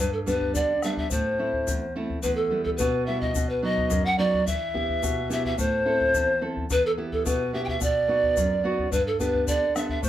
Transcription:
0.00 G2 B4
0.13 A4
0.26 G3 B3 D4 B4, bombo low, shaker
0.41 bombo low
0.55 D3 D5, bombo low, shaker
0.82 G3 B3 D4 E5, bombo rim, shaker
0.97 E5, bombo low
1.11 A2 C5, bombo low, shaker
1.39 A3 C4 E4
1.53 bombo low
1.67 E2, bombo low, shaker
1.96 A3 C4 E4
2.10 bombo low
2.22 E2 B4, bombo low, shaker
2.36 A4
2.51 G3 B3 E4
2.64 A4, bombo low
2.77 B2 B4, bombo low, shaker
3.06 G3 B3 E4 E5
3.21 D#5, bombo low
3.35 B2, bombo low, shaker
3.49 B4
3.62 F#3 B3 D#4 D#5
3.78 bombo low
3.90 F#2, bombo low, shaker
4.05 F#5
4.18 F#3 B3 D#4 D5
4.34 bombo low
4.47 E3 E5, bombo low, shaker
4.74 B3 E4 G4, bombo low
4.89 bombo low
5.03 B2, bombo low, shaker
5.29 B3 E4 G4 E5, shaker
5.45 E5, bombo low
5.58 A2 C5, bombo low, shaker
5.85 C4 E4 A4
6.00 bombo low
6.14 E2, bombo low, shaker
6.41 C4 E4 A4
6.57 bombo low
6.70 E2 B4, bombo low, shaker
6.86 A4
6.97 B3 E4 G4
7.12 A4, bombo low
7.26 B2 B4, bombo low, shaker
7.53 B3 E4 G4 E5
7.64 G5, bombo low
7.69 E5
7.81 B2 D5, bombo low, shaker
8.08 B3 D#4 F#4
8.23 bombo low
8.37 F#2, bombo low, shaker
8.64 B3 D#4 F#4
8.79 bombo low
8.92 G2 B4, bombo low, shaker
9.07 A4
9.20 B3 D4 G4 B4, bombo low, shaker
9.34 bombo low
9.47 D3 D5, bombo low, shaker
9.75 B3 D4 G4 E5, bombo rim, shaker
9.89 E5, bombo low
10.03 A2 C5, bombo low, shaker

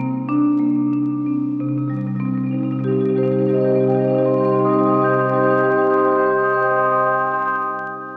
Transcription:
Already playing: C3 A#3
0.00 C4
0.29 D4
0.60 A#3
0.93 D4
1.26 C4
1.61 C3
1.69 C3
1.78 C3
1.87 C3 G3
1.97 C3 G3
2.06 C3 G3
2.15 C3 G3
2.20 C4
2.25 C3 G3 C4
2.33 C3 G3
2.38 C4
2.43 C3 G3 C4
2.51 C3 G3 C4 D#4
2.59 G3 D#4
2.63 C3 C4 D#4
2.71 C3 G3 C4 D#4
2.79 C3 G3 C4 D#4
2.84 G3 D#4 G4
2.89 C3 C4 G4
2.94 G3 C4 D#4
3.00 C3 D#4 G4
3.05 G3 C4 G4
3.10 C3 D#4
3.14 G3 C4 D#4 G4 C5
3.19 C3 G3
3.23 C4 D#4 G4 C5
3.27 C3
3.31 G3 C4 D#4 G4 C5
3.37 C3 G3 D#4 C5
3.41 C4 G4
3.46 C3 G3 D#4 G4 C5
3.50 C4 C5 D#5
3.54 C3 G3 C4 D#4 G4
3.61 D#4 G4 C5 D#5
3.65 C3 G3 C4 C5 D#5
3.70 G3 D#4 G4
3.75 C3 C4 D#4 C5 D#5
3.80 C3 G3 C4 G4 C5 D#5
3.84 D#4 G4 G5
3.90 G3 C4 D#4 C5 D#5
3.94 C3 G4 C5 D#5 G5
3.99 G3 C4 D#4 G4 G5
4.04 C3 C5 D#5
4.08 G3 C4 D#4 G4 C5 G5
4.13 C3 G3 D#4 D#5 G5
4.18 C4 G4 C5 D#5
4.22 C3 G3 D#4 G4 C5 G5 C6
4.28 C4 D#4 D#5 G5
4.32 C3 G3 G4 C5 D#5 C6
4.36 C4 D#4 C5 G5
4.40 G3 D#4 G4 D#5 G5 C6
4.45 C3 C4 G4 C5 C6
4.50 G3 C4 D#4 C5 D#5 G5 C6
4.55 C3 G4 C5 D#5 C6
4.59 G3 C4 D#4 G4 G5
4.64 C3 D#4 C5 D#5 G5 C6 D#6
4.69 G3 C4 G4 D#5 G5 C6 D#6
4.73 C3 D#4 C5
4.78 G3 C4 G4 C5 D#5 G5 C6 D#6
4.82 C3 D#4 G4 D#5 C6 D#6
4.87 G3 C4 D#4 C5 G5
4.91 C3 G3 C4 G4 C5 D#5 G5 C6 D#6
4.98 D#4 D#5 C6 D#6
5.02 C3 G3 C4 D#4 G4 C5 D#5 G5 C6 D#6 G6
5.08 G3 C4 G4 C5 G5 C6 D#6 G6
5.12 D#4 C5 D#5
5.17 G3 C4 D#4 G4 D#5 G5 C6 D#6 G6
5.21 C5 G5 C6 D#6 G6
5.26 G3 C4 D#4 G4 C5 D#5
5.31 G4 G5 C6 D#6 G6
5.35 G3 C4 D#4 C5 D#5 G5 C6 D#6 G6
5.42 D#4 G4 C5 D#5 C6 D#6 G6
5.47 C4 D#4 G4 C5 G5 C6
5.51 D#5 G5 D#6 G6
5.56 C4 D#4 G4 C5 D#5 C6 D#6 G6
5.62 C4 D#4 G4 C5 G5 C6 D#6 G6
5.66 D#5 G5 C6 G6
5.71 C4 D#4 G4 C5 D#5 D#6
5.76 G4 C5 G5 C6 D#6 G6
5.82 D#4 C5 D#5 G5 C6 D#6 G6
5.86 G4 D#5 C6
5.90 D#4 G4 C5 G5 D#6 G6
5.94 D#4 C5 D#5 G5 C6 D#6 G6
6.00 G4 C6 G6
6.04 D#4 C5 D#5 G5 C6 D#6
6.08 G4 C5 D#5 G5 D#6 G6
6.14 G4 C6 D#6 G6
6.19 C5 D#5 G5 C6 G6
6.24 G4 C5 D#5 G5 C6 D#6
6.30 G4 C5 D#5 C6 D#6 G6
6.34 G5 D#6 G6
6.40 C5 D#5 G5 C6 G6
6.44 C5 D#5 C6 D#6
6.49 G5 C6 D#6 G6
6.54 C5 D#5 G5 D#6 G6
6.59 C5 D#5 C6 G6
6.63 G5 C6 D#6
6.68 C5 D#5 G5 C6 D#6 G6
6.76 D#5 G5 C6 D#6 G6
6.83 D#5 G5 C6 D#6 G6
6.89 G5 C6 D#6 G6
6.94 D#5 C6
6.98 D#5 G5 C6 D#6 G6
7.04 G5 C6 D#6 G6
7.11 G5 C6 D#6 G6
7.18 G5 C6 D#6 G6
7.25 G5 C6 D#6 G6
7.32 G5 C6 D#6 G6
7.38 G5 C6 D#6 G6
7.46 C6 D#6 G6
7.53 C6 D#6 G6

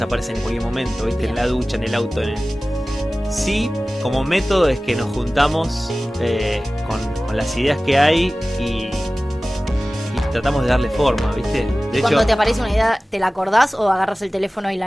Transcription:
Already playing: F#3 A#3 C#4 F#4 A#4 C#5
0.10 F#1, closed hi-hat
0.22 closed hi-hat
0.35 F#1, open hi-hat
0.48 closed hi-hat
0.60 F#1, closed hi-hat
0.73 closed hi-hat
0.85 F#1 A#3 C#4 F#4 C#5, open hi-hat
0.98 F#1, closed hi-hat
1.11 C#2, closed hi-hat
1.23 closed hi-hat
1.36 F#1 A#3 C#4 F#4 D#5, open hi-hat
1.48 F#1, closed hi-hat
1.61 G#1 G#3 C#4 D#4 C#5, closed hi-hat
1.74 closed hi-hat
1.86 G#2 A#4, open hi-hat
1.99 G#3 C#4 D#4 C#5, closed hi-hat
2.11 D#2 G#4, closed hi-hat
2.24 closed hi-hat
2.36 G#1, open hi-hat
2.49 closed hi-hat
2.61 G#1 C#5, closed hi-hat
2.75 closed hi-hat
2.87 G#1 G#3 C#4 D#4 C#5, open hi-hat
2.99 G#1, closed hi-hat
3.12 G#1 D#5, closed hi-hat
3.25 closed hi-hat
3.37 G#1 G#3 C#4 D#4 D#5, open hi-hat
3.50 G#1, closed hi-hat
3.62 G#2 G#3 C#4 D#4 C#5, closed hi-hat
3.75 closed hi-hat
3.88 G#2, open hi-hat
4.00 G#3 C#4 D#4 C#5, closed hi-hat
4.13 G#1 A#4, closed hi-hat
4.26 closed hi-hat
4.38 G#1 G#4, open hi-hat
4.51 closed hi-hat
4.63 G#1, closed hi-hat
4.76 closed hi-hat
4.89 G#2 G#3 C#4 D#4 C#5, open hi-hat
5.01 G#2, closed hi-hat
5.14 G#1, closed hi-hat
5.27 closed hi-hat
5.39 G#1 G#3 C#4 D#4 D#5, open hi-hat
5.51 G#2, closed hi-hat
5.64 A#1 A#3 C#4 F4 C#5, closed hi-hat
5.76 closed hi-hat
5.89 A#2 G#4, open hi-hat
6.02 A#3 C#4 F4 C#5, closed hi-hat
6.14 F2 G#4, closed hi-hat
6.27 closed hi-hat
6.40 A#1, open hi-hat
6.53 closed hi-hat
6.65 A#1 A#4, closed hi-hat
6.78 closed hi-hat
6.90 A#1 A#3 C#4 F4 C#5, open hi-hat
7.02 A#1, closed hi-hat
7.15 A#1 C5, closed hi-hat
7.28 closed hi-hat
7.40 A#1 A#3 C#4 F4 D#5, open hi-hat
7.53 A#1, closed hi-hat
7.66 F#2 F#3 A#3 C#4 F#4 A#4 C#5, closed hi-hat
7.78 closed hi-hat
7.91 F#2, open hi-hat
8.04 A#3 C#4 F#4 C#5, closed hi-hat
8.16 F#1, closed hi-hat
8.29 closed hi-hat
8.41 F#1, open hi-hat
8.54 closed hi-hat
8.66 F#1, closed hi-hat
8.79 closed hi-hat
8.92 F#1 A#3 C#4 F#4 C#5, open hi-hat
9.05 F#1, closed hi-hat
9.17 C#2, closed hi-hat
9.30 closed hi-hat
9.42 F#1 A#3 C#4 F#4 D#5, open hi-hat
9.55 F#1, closed hi-hat
9.67 G#1 G#3 C#4 D#4 C#5, kick, closed hi-hat, crash
9.81 closed hi-hat
9.93 G#2, open hi-hat
10.06 G#3 C#4 D#4 C#5, closed hi-hat
10.18 D#2 C#5, kick, clap, closed hi-hat
10.31 closed hi-hat
10.43 G#1 C#5, open hi-hat
10.56 closed hi-hat
10.68 G#1, kick, closed hi-hat
10.81 closed hi-hat
10.93 G#1 G#3 C#4 D#4 C5 C#5, open hi-hat
11.06 G#1, closed hi-hat
11.19 G#1 A#4, kick, clap, closed hi-hat
11.32 closed hi-hat
11.44 G#1 G#3 C#4 D#4 G#4 D#5, open hi-hat
11.57 G#1, closed hi-hat
11.69 G#2 G#3 C#4 D#4 G#4 C#5, kick, closed hi-hat
11.82 closed hi-hat
11.94 G#2, open hi-hat
12.07 G#3 C#4 D#4 C#5, closed hi-hat
12.20 G#1, kick, clap, closed hi-hat
12.32 closed hi-hat
12.45 G#1, clap, open hi-hat
12.58 closed hi-hat
12.70 G#1, kick, closed hi-hat
12.83 closed hi-hat

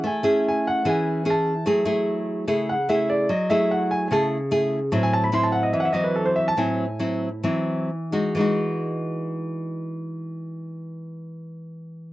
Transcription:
0.04 A3 E5 G#5
0.23 C#4 E4 G#4
0.48 G#5
0.67 F#5
0.85 E3 C#4 E4 G#4
0.89 G#5
1.25 C#4 E4 G#4
1.30 A5
1.66 F#3 A3 E4 G#4
1.85 A3 E4 G#4
2.48 C#3 A3 E4 G#4
2.69 F#5
2.89 A3 E4 G#4 E5
3.10 D5
3.29 F#3 D#5
3.50 A3 E4 G#4 E5
3.71 F#5
3.91 G#5
4.08 C#3 A3 E4 G#5
4.12 G#4 A5
4.51 A3 E4 G#4
4.92 A2 F#3 C4 E4
5.03 G#5
5.13 A5
5.24 B5
5.32 F#3 C4 E4 C6
5.43 A5
5.52 F#5
5.63 D#5
5.73 E3 E5
5.80 F#5
5.85 E5
5.93 F#3 C4 E4 D#5
6.04 B4
6.16 A4
6.26 C5
6.36 E5
6.48 A5
6.57 A2 F#3 C4 E4 G#5
6.99 F#3 C4 E4
7.44 E3 F#3 C4 E4
8.12 G#3 D#4 F#4
8.35 E3 G#3
8.39 D#4 F#4

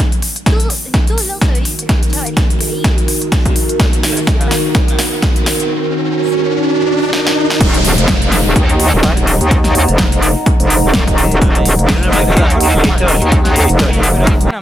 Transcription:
0.00 D#3 D#4 F#4 A#4, riser
0.12 closed hi-hat
0.22 open hi-hat
0.36 closed hi-hat
0.46 kick, snare, closed hi-hat
0.60 closed hi-hat
0.70 open hi-hat
0.94 kick, snare, closed hi-hat
1.07 closed hi-hat
1.18 open hi-hat
1.41 kick, snare, closed hi-hat
1.55 closed hi-hat
1.65 open hi-hat
1.79 closed hi-hat
1.89 kick, snare, closed hi-hat
2.03 closed hi-hat
2.13 open hi-hat
2.26 closed hi-hat
2.37 kick, snare, closed hi-hat
2.50 closed hi-hat
2.61 open hi-hat
2.84 kick, snare, closed hi-hat
2.98 closed hi-hat
3.08 open hi-hat
3.22 closed hi-hat
3.32 kick, snare, closed hi-hat
3.46 kick, closed hi-hat
3.56 open hi-hat
3.69 closed hi-hat
3.80 kick, snare, closed hi-hat
3.93 closed hi-hat
4.03 snare, open hi-hat
4.17 closed hi-hat
4.27 kick, snare, closed hi-hat
4.41 closed hi-hat
4.51 snare, open hi-hat
4.75 kick, snare, closed hi-hat
4.88 closed hi-hat
4.99 snare, open hi-hat
5.22 kick, snare, closed hi-hat
5.36 closed hi-hat
5.46 snare, open hi-hat
5.60 closed hi-hat
7.13 snare
7.27 snare
7.50 snare
7.61 D#1 D#4 D#5 F#5 A#5, kick, closed hi-hat, crash, downlifter
7.74 closed hi-hat
7.84 D#1, open hi-hat
7.98 F1, closed hi-hat
8.08 kick, snare, closed hi-hat
8.22 closed hi-hat
8.32 snare, open hi-hat
8.46 D#1
8.56 D#2, kick, closed hi-hat
8.69 closed hi-hat
8.80 open hi-hat
8.93 D#1
9.03 kick, snare, closed hi-hat
9.17 D#1, closed hi-hat
9.27 open hi-hat
9.41 D#2, closed hi-hat
9.51 kick, closed hi-hat
9.64 snare, closed hi-hat
9.75 D#2, open hi-hat
9.88 F1, closed hi-hat
9.98 kick, snare, closed hi-hat
10.12 closed hi-hat
10.23 open hi-hat
10.46 kick, closed hi-hat
10.60 F1, closed hi-hat
10.70 open hi-hat
10.84 D#1
10.94 kick, snare, closed hi-hat
11.07 D#1, kick, closed hi-hat
11.18 open hi-hat
11.31 D#1, closed hi-hat
11.42 D#1, kick, closed hi-hat
11.55 closed hi-hat
11.65 D#1, open hi-hat
11.79 F1, closed hi-hat
11.89 kick, snare, closed hi-hat
12.03 closed hi-hat
12.12 snare, open hi-hat
12.27 D#1
12.37 D#2, kick, closed hi-hat
12.50 closed hi-hat
12.61 open hi-hat
12.74 D#1
12.84 kick, snare, closed hi-hat
12.98 D#1, closed hi-hat
13.08 open hi-hat
13.22 D#2, closed hi-hat
13.32 kick, closed hi-hat
13.45 snare, closed hi-hat
13.56 D#2, open hi-hat
13.69 F1, closed hi-hat
13.79 kick, snare, closed hi-hat
13.93 closed hi-hat
14.03 open hi-hat
14.17 F#1
14.27 kick, closed hi-hat
14.41 D#1, closed hi-hat

